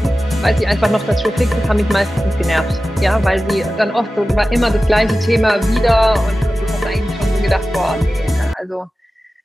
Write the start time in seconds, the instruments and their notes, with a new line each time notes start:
Already playing: analog synth pad C#3 G#3 B3 E4
0.05 log drum bass C#2, marimba B4 C#5 E5, kick, low conga, shaker
0.19 shaker
0.31 open hi-hat, high conga, shaker
0.45 log drum bass C#2, marimba B4 C#5 E5, shaker
0.58 kick, shaker
0.71 high conga, shaker
0.84 log drum bass C#3, marimba B4 C#5 E5, cross-stick, open hi-hat, low conga, shaker
0.98 shaker
1.11 marimba B4 C#5 E5, kick, shaker
1.25 cross-stick, shaker
1.37 log drum bass C#2, open hi-hat, high conga, shaker
1.51 marimba B4 C#5 E5, cross-stick, high conga, shaker
1.64 log drum bass C#2, kick, shaker
1.78 shaker
1.91 log drum bass E2, cross-stick, open hi-hat, high conga, shaker
2.05 shaker
2.17 log drum bass C#2, marimba B4 C#5 E5, kick, low conga, shaker
2.31 shaker
2.43 open hi-hat, high conga, shaker
2.57 marimba B4 C#5 E5, cross-stick, shaker
2.70 kick, shaker
2.84 high conga, shaker
2.97 log drum bass C#2, marimba B4 C#5 E5, open hi-hat, low conga, shaker
3.11 shaker
3.23 marimba B4 C#5 E5, kick, shaker
3.37 shaker
3.50 log drum bass E2, cross-stick, open hi-hat, high conga, shaker
3.63 marimba B4 C#5 E5, high conga, shaker
4.29 log drum bass F#1, analog synth pad F#3 A3 G#5, marimba G#4 A4 E5, kick, low conga, shaker
4.43 shaker
4.56 open hi-hat, high conga, shaker
4.69 log drum bass F#1, marimba G#4 A4 E5, shaker
4.82 kick, shaker
4.96 high conga, shaker
5.09 log drum bass F#2, marimba G#4 A4 E5, cross-stick, open hi-hat, low conga, shaker
5.23 shaker
5.36 marimba G#4 A4 E5, kick, shaker
5.50 cross-stick, shaker
5.62 log drum bass F#1, open hi-hat, high conga, shaker
5.76 marimba G#4 A4 E5, cross-stick, high conga, shaker
5.89 log drum bass F#1, kick, shaker
6.03 shaker
6.15 log drum bass A1, cross-stick, open hi-hat, high conga, shaker
6.29 shaker
6.42 log drum bass F#1, analog synth pad F#4, marimba G#4 A4 E5, kick, low conga, shaker
6.56 shaker
6.68 open hi-hat, high conga, shaker
6.82 marimba G#4 A4 E5, cross-stick, shaker
6.95 kick, shaker
7.08 high conga, shaker
7.21 log drum bass F#1, marimba G#4 A4 E5, open hi-hat, low conga, shaker
7.35 shaker
7.48 marimba G#4 A4 E5, kick, shaker
7.62 shaker
7.74 log drum bass A1, cross-stick, open hi-hat, high conga, shaker
7.88 marimba G#4 A4 E5, high conga, shaker
8.01 log drum bass F#1, kick, shaker
8.15 shaker
8.28 log drum bass C#2, analog synth pad C#3 G#3 B3, open hi-hat, high conga, shaker
8.42 shaker